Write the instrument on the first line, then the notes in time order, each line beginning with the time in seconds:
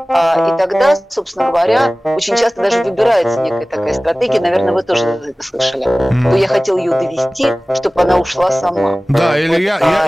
bassoon
0.09 C4
0.22 E3
0.35 E3
0.74 G3
1.40 C4
1.66 A2
1.79 A#2
2.05 D#3
2.31 A#3
2.58 A#3
2.71 A#3
2.84 C3
2.98 C3
3.24 A#2
3.36 C3
3.49 A#2
3.75 G#2
3.88 C2
4.14 C3
4.28 C3
4.41 G2
4.54 G2
4.93 A#2
5.58 C3
5.85 B1
5.98 C2
6.24 E2
6.50 C3
6.76 C3
6.91 C3
7.03 C3
7.17 C3
7.43 A#2
7.69 C3
7.96 B1
8.07 C2
8.34 C3
8.48 C3
8.61 G2
8.75 G2
9.14 A#2
9.80 C3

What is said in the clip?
А, и тогда, собственно говоря, очень часто даже выбирается некая такая стратегия, наверное, вы тоже это слышали. Mm. То я хотел ее довести, чтобы она ушла сама. Да, или, вот, я, а...